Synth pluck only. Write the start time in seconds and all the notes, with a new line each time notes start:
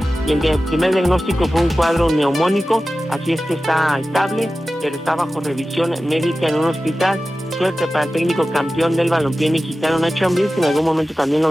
2.09 B4
2.35 D5
2.87 C5
3.38 B4
3.64 A4
4.16 G4
4.68 B4
6.23 C5
6.49 E5
7.00 D5
7.52 C5
7.78 C5
8.30 A4
8.56 A4
10.37 C5
10.63 G5